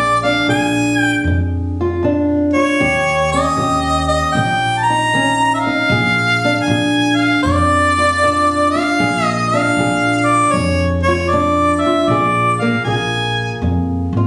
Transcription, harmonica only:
0.00 0.23 D5 medium
0.23 0.46 F5 medium
0.49 0.99 G#5 medium
0.99 1.22 G5 medium
2.54 3.28 C#5 medium
3.32 4.06 D#5 medium
4.08 4.32 D#5 medium
4.32 4.79 G5 medium
4.78 4.86 A5 medium
4.84 5.54 A#5 loud
5.54 5.61 E5 medium
5.59 6.65 F5 loud
6.64 7.17 G#5 medium
7.16 7.42 F5 medium
7.43 8.69 D5 medium
8.70 9.25 F5 medium
9.25 9.45 D#5 medium
9.48 10.28 F5 medium
10.27 10.53 D5 medium
10.52 10.88 C#5 medium
11.03 11.30 C#5 medium
11.29 11.82 D5 medium
11.80 12.10 E5 medium
12.08 12.62 D5 medium
12.61 12.84 F5 medium
12.84 13.58 G#5 medium

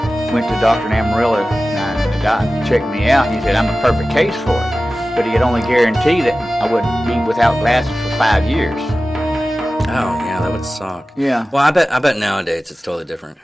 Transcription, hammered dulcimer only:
0.29 0.42 A#3 medium
0.29 0.43 D#4 medium
0.29 0.43 F#4 medium
0.29 0.43 A#4 medium
0.73 0.86 A#3 medium
0.73 0.86 D#4 medium
0.73 0.87 F#4 medium
0.73 0.87 A#4 medium
1.14 1.27 A#3 medium
1.14 1.28 D#4 medium
1.14 1.28 F#4 medium
1.14 1.28 A#4 medium
1.33 1.46 A#3 medium
1.33 1.46 D#4 medium
1.33 1.47 F#4 medium
1.33 1.47 A#4 medium
1.77 1.90 A3 medium
1.77 1.90 D4 medium
1.77 1.91 F4 medium
1.77 1.91 A4 medium
2.21 2.34 A3 medium
2.21 2.34 D4 medium
2.21 2.35 F4 medium
2.21 2.35 A4 medium
2.62 2.75 A3 medium
2.62 2.75 D4 medium
2.62 2.76 F4 medium
2.62 2.76 A4 medium
2.81 2.93 A3 medium
2.81 2.94 D4 medium
2.81 2.94 F4 medium
2.81 2.94 A4 medium
3.24 3.37 A3 medium
3.24 3.37 D4 medium
3.24 3.38 F4 medium
3.24 3.38 A4 medium
3.69 3.82 A3 medium
3.69 3.82 D4 medium
3.69 3.82 F4 medium
3.69 3.83 A4 medium
4.09 4.22 A3 medium
4.09 4.23 D4 medium
4.09 4.23 F4 medium
4.09 4.23 A4 medium
4.29 4.41 A3 medium
4.29 4.41 D4 medium
4.29 4.42 F4 medium
4.29 4.42 A4 medium
4.71 4.84 A#3 medium
4.71 4.85 D#4 medium
4.71 4.85 F#4 medium
4.71 4.85 A#4 medium
5.17 5.30 A#3 soft
5.17 5.30 D#4 soft
5.17 5.30 F#4 soft
5.17 5.30 A#4 medium
5.59 5.71 A#3 medium
5.59 5.71 D#4 medium
5.59 5.71 F#4 medium
5.59 5.71 A#4 medium
5.76 5.89 A#3 medium
5.76 5.89 D#4 medium
5.76 5.89 F#4 medium
5.76 5.89 A#4 medium
6.19 6.33 A#3 medium
6.19 6.33 D#4 medium
6.19 6.33 F#4 medium
6.19 6.33 A#4 medium
6.63 6.77 A#3 medium
6.63 6.77 D#4 medium
6.63 6.77 F#4 medium
6.63 6.78 A#4 medium
7.06 7.18 A#3 medium
7.06 7.18 D#4 medium
7.06 7.19 F#4 medium
7.06 7.19 A#4 medium
7.24 7.37 A#3 medium
7.24 7.37 D#4 soft
7.24 7.37 F#4 medium
7.24 7.38 A#4 medium
7.69 7.81 A3 medium
7.69 7.82 D4 soft
7.69 7.82 F4 medium
7.69 7.82 A4 medium
8.13 8.26 A3 medium
8.13 8.26 D4 medium
8.13 8.26 F4 medium
8.13 8.27 A4 medium
8.55 8.67 A3 medium
8.55 8.67 D4 medium
8.55 8.67 F4 medium
8.55 8.67 A4 medium
8.72 8.85 A3 medium
8.72 8.85 D4 medium
8.72 8.85 F4 medium
8.72 8.86 A4 medium
9.15 9.29 A#3 medium
9.15 9.29 D#4 medium
9.15 9.29 F#4 medium
9.15 9.29 A#4 medium
9.59 9.73 A#3 medium
9.59 9.74 D#4 medium
9.59 9.74 F#4 medium
9.59 9.74 A#4 medium
10.02 10.15 A#3 medium
10.02 10.15 D#4 medium
10.02 10.15 F#4 medium
10.02 10.16 A#4 loud
10.20 10.33 A#3 medium
10.20 10.33 D#4 medium
10.20 10.34 F#4 medium
10.20 10.34 A#4 medium
10.38 10.63 A#3 medium
10.38 10.63 D#4 medium
10.38 10.63 F#4 medium
10.38 10.63 A#4 medium

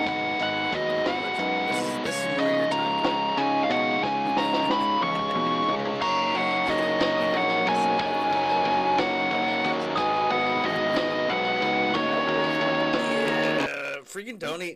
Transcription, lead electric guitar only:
0.09 0.42 F#5 medium
0.43 0.75 F#5 medium
0.75 1.08 D#5 medium
1.07 1.77 F#5 medium
2.06 2.39 C#5 medium
2.40 2.70 D#5 medium
2.72 3.40 A#5 loud
3.38 3.62 G#5 medium
3.64 3.71 F5 medium
3.71 4.03 F#5 medium
4.04 4.38 G#5 loud
4.37 4.71 A#5 medium
4.71 5.03 B5 loud
5.03 5.73 C#6 medium
6.02 6.36 A#5 loud
6.36 6.69 F#5 medium
6.70 7.02 D#5 loud
7.03 7.36 D#5 medium
7.37 7.68 F#5 loud
7.69 8.00 G#5 loud
8.01 8.99 G#5 loud
9.00 9.69 F#5 medium
9.98 10.31 G#5 loud
10.31 10.65 F#5 medium
10.65 10.97 D#5 medium
10.98 11.31 D#5 medium
11.30 11.91 F#5 medium
11.97 13.56 C#5 medium

